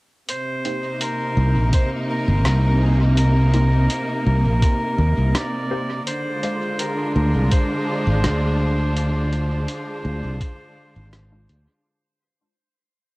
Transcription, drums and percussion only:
0.28 closed hi-hat soft
0.65 closed hi-hat soft
1.01 closed hi-hat medium
1.73 kick medium
1.73 closed hi-hat medium
2.45 cross-stick medium
2.45 closed hi-hat medium
3.17 closed hi-hat soft
3.54 closed hi-hat soft
3.90 closed hi-hat medium
4.62 kick loud
4.62 closed hi-hat medium
5.35 cross-stick medium
5.35 closed hi-hat soft
6.07 closed hi-hat medium
6.43 closed hi-hat soft
6.79 closed hi-hat medium
7.52 kick loud
7.52 closed hi-hat medium
8.24 cross-stick medium
8.24 closed hi-hat soft
8.96 closed hi-hat soft
9.33 closed hi-hat soft
9.68 closed hi-hat soft
10.41 kick loud
10.41 closed hi-hat soft
11.13 cross-stick medium
11.13 closed hi-hat soft
11.49 closed hi-hat soft

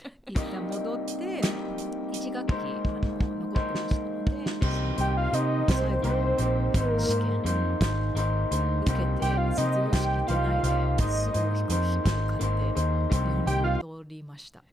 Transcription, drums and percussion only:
0.36 kick medium
0.36 closed hi-hat medium
0.72 closed hi-hat medium
1.08 closed hi-hat medium
1.43 snare medium
1.43 closed hi-hat medium
1.78 closed hi-hat medium
2.14 closed hi-hat medium
2.49 kick medium
2.85 kick medium
3.03 kick soft
3.20 kick medium
3.56 kick medium
3.75 snare soft
3.91 kick medium
4.27 kick medium
4.46 snare medium
4.62 kick medium
4.62 crash medium
4.98 closed hi-hat medium
5.34 closed hi-hat medium
5.68 kick medium
5.68 snare loud
5.68 closed hi-hat medium
6.04 closed hi-hat medium
6.38 closed hi-hat medium
6.74 kick loud
6.74 closed hi-hat medium
7.10 closed hi-hat medium
7.46 closed hi-hat medium
7.81 kick medium
7.81 snare loud
7.81 closed hi-hat medium
8.17 closed hi-hat medium
8.52 closed hi-hat medium
8.86 kick loud
8.86 closed hi-hat medium
9.22 closed hi-hat medium
9.58 closed hi-hat medium
9.93 kick medium
9.93 snare medium
9.93 closed hi-hat medium
10.28 closed hi-hat medium
10.64 closed hi-hat medium
10.98 kick medium
10.98 closed hi-hat medium
11.34 closed hi-hat medium
11.70 closed hi-hat medium
12.06 kick medium
12.06 snare loud
12.06 closed hi-hat medium
12.41 closed hi-hat medium
12.77 closed hi-hat medium
13.12 kick medium
13.12 closed hi-hat medium
13.47 closed hi-hat medium

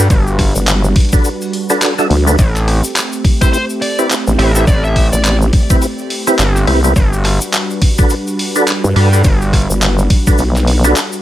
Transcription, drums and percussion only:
0.10 kick loud
0.10 open hi-hat soft
0.10 shaker medium
0.27 shaker soft
0.39 kick medium
0.39 cross-stick soft
0.39 open hi-hat medium
0.55 open hi-hat soft
0.55 shaker medium
0.67 clap loud
0.67 open hi-hat soft
0.67 shaker medium
0.84 open hi-hat soft
0.84 shaker soft
0.96 kick loud
0.96 open hi-hat medium
1.00 open hi-hat medium
1.05 open hi-hat soft
1.09 kick loud
1.09 open hi-hat soft
1.09 shaker medium
1.13 open hi-hat soft
1.16 open hi-hat soft
1.19 open hi-hat soft
1.22 open hi-hat soft
1.22 shaker medium
1.25 open hi-hat soft
1.42 open hi-hat soft
1.42 shaker soft
1.53 open hi-hat medium
1.70 cross-stick soft
1.70 open hi-hat soft
1.70 shaker medium
1.82 clap loud
1.82 open hi-hat soft
1.82 shaker medium
1.98 cross-stick soft
1.98 open hi-hat soft
1.98 shaker soft
2.11 open hi-hat medium
2.27 open hi-hat soft
2.27 shaker medium
2.39 kick loud
2.39 open hi-hat soft
2.39 shaker medium
2.56 clap soft
2.56 open hi-hat soft
2.56 shaker soft
2.68 cross-stick soft
2.68 open hi-hat medium
2.84 open hi-hat soft
2.84 shaker medium
2.88 open hi-hat soft
2.90 open hi-hat soft
2.93 clap loud
2.93 open hi-hat soft
2.96 open hi-hat soft
2.96 shaker medium
3.13 open hi-hat soft
3.13 shaker soft
3.25 kick loud
3.25 open hi-hat medium
3.42 kick loud
3.42 open hi-hat soft
3.42 shaker medium
3.54 open hi-hat soft
3.54 shaker medium
3.69 open hi-hat soft
3.69 shaker soft
3.82 open hi-hat medium
3.99 open hi-hat soft
3.99 shaker medium
4.11 clap loud
4.11 open hi-hat soft
4.11 shaker medium
4.27 open hi-hat soft
4.27 shaker soft
4.39 open hi-hat medium
4.55 open hi-hat soft
4.55 shaker medium
4.67 kick loud
4.67 open hi-hat soft
4.67 shaker medium
4.84 shaker soft
4.96 kick medium
4.96 cross-stick soft
4.96 open hi-hat medium
5.13 open hi-hat soft
5.13 shaker medium
5.25 clap loud
5.25 open hi-hat soft
5.25 shaker medium
5.42 open hi-hat soft
5.42 shaker soft
5.53 kick loud
5.53 open hi-hat medium
5.70 kick loud
5.70 open hi-hat soft
5.70 shaker medium
5.82 open hi-hat soft
5.82 shaker medium
5.98 shaker soft
6.10 open hi-hat medium
6.27 cross-stick soft
6.27 open hi-hat soft
6.27 shaker medium
6.39 clap loud
6.39 open hi-hat soft
6.39 shaker medium
6.56 cross-stick soft
6.56 open hi-hat soft
6.56 shaker soft
6.67 open hi-hat medium
6.84 open hi-hat soft
6.84 shaker medium
6.96 kick loud
6.96 open hi-hat soft
6.96 shaker medium
7.13 open hi-hat soft
7.13 shaker soft
7.25 cross-stick soft
7.25 clap soft
7.25 open hi-hat medium
7.41 open hi-hat soft
7.41 shaker medium
7.53 clap loud
7.53 open hi-hat soft
7.53 shaker medium
7.70 open hi-hat soft
7.70 shaker soft
7.82 kick loud
7.82 open hi-hat medium
7.98 kick loud
7.98 open hi-hat soft
7.98 shaker medium
8.10 open hi-hat soft
8.10 shaker medium
8.27 open hi-hat soft
8.27 shaker soft
8.39 open hi-hat medium
8.55 open hi-hat soft
8.55 shaker medium
8.67 clap loud
8.67 open hi-hat soft
8.67 shaker medium
8.85 open hi-hat soft
8.85 shaker soft
8.96 open hi-hat medium
9.13 open hi-hat soft
9.13 shaker medium
9.24 kick loud
9.24 open hi-hat soft
9.24 shaker medium
9.42 open hi-hat soft
9.42 shaker soft
9.53 kick medium
9.53 cross-stick soft
9.53 open hi-hat medium
9.62 open hi-hat soft
9.70 shaker medium
9.82 clap loud
9.82 open hi-hat soft
9.82 shaker medium
9.98 open hi-hat soft
9.98 shaker soft
10.10 kick loud
10.10 open hi-hat medium
10.27 kick loud
10.27 open hi-hat soft
10.27 shaker medium
10.38 open hi-hat soft
10.38 shaker medium
10.56 clap soft
10.56 open hi-hat soft
10.56 shaker soft
10.67 open hi-hat medium
10.84 cross-stick soft
10.84 open hi-hat soft
10.84 shaker medium
10.96 clap loud
10.96 open hi-hat soft
10.96 shaker medium
11.12 open hi-hat soft
11.12 shaker soft

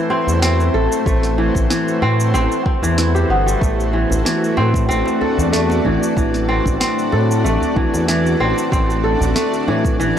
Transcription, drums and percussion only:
0.28 shaker medium
0.42 snare loud
0.42 shaker medium
0.60 shaker soft
0.92 shaker medium
1.06 kick loud
1.06 shaker medium
1.23 snare soft
1.23 shaker soft
1.55 kick loud
1.55 shaker medium
1.70 snare medium
1.70 shaker medium
1.88 shaker soft
2.20 shaker medium
2.35 shaker medium
2.52 shaker soft
2.66 kick loud
2.84 shaker medium
2.98 snare medium
2.98 shaker medium
3.16 shaker soft
3.48 shaker medium
3.62 kick loud
3.62 shaker medium
3.80 shaker soft
4.10 djembe tone medium
4.10 djembe bass medium
4.10 shaker medium
4.26 snare loud
4.26 shaker medium
4.44 shaker soft
4.57 djembe slap medium
4.74 kick loud
4.74 shaker medium
4.91 shaker medium
5.06 djembe slap medium
5.06 shaker soft
5.21 djembe slap soft
5.21 djembe tone medium
5.38 djembe bass medium
5.38 shaker medium
5.53 snare medium
5.53 shaker soft
5.70 djembe slap medium
5.70 shaker soft
5.85 djembe bass medium
6.02 djembe slap soft
6.02 shaker medium
6.17 kick loud
6.17 shaker medium
6.34 snare soft
6.34 shaker soft
6.66 kick loud
6.66 djembe bass medium
6.66 shaker medium
6.81 snare medium
6.81 shaker medium
6.99 shaker soft
7.12 djembe slap medium
7.31 shaker medium
7.46 shaker medium
7.62 djembe bass medium
7.62 shaker soft
7.76 kick loud
7.76 djembe slap soft
7.76 djembe bass medium
7.94 djembe slap medium
7.94 shaker medium
8.08 snare medium
8.08 shaker medium
8.26 shaker soft
8.58 shaker medium
8.72 kick loud
8.72 shaker medium
8.90 shaker soft
9.21 djembe tone medium
9.21 djembe bass medium
9.21 shaker medium
9.36 snare medium
9.36 shaker medium
9.53 shaker soft
9.68 djembe slap medium
9.85 kick loud
9.85 shaker medium
10.01 shaker medium

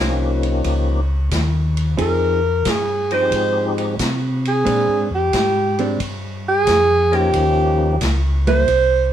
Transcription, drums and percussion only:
0.43 ride soft
0.64 kick soft
0.64 ride medium
1.31 kick soft
1.31 snare medium
1.31 hi-hat pedal medium
1.31 ride medium
1.77 ride soft
1.98 kick soft
1.98 ride medium
2.65 kick soft
2.65 snare medium
2.65 hi-hat pedal medium
2.65 ride medium
3.11 ride soft
3.32 kick soft
3.32 ride medium
3.78 ride soft
3.99 kick soft
3.99 snare medium
3.99 hi-hat pedal medium
3.99 ride medium
4.45 ride medium
4.66 kick soft
4.66 ride medium
5.33 kick soft
5.33 snare medium
5.33 hi-hat pedal medium
5.33 ride medium
5.79 ride soft
6.00 kick soft
6.00 ride medium
6.67 kick soft
6.67 snare medium
6.67 hi-hat pedal medium
6.67 ride medium
7.13 ride soft
7.33 kick soft
7.33 ride medium
8.01 kick soft
8.01 snare medium
8.01 hi-hat pedal medium
8.01 ride medium
8.47 ride soft
8.68 kick soft
8.68 ride medium

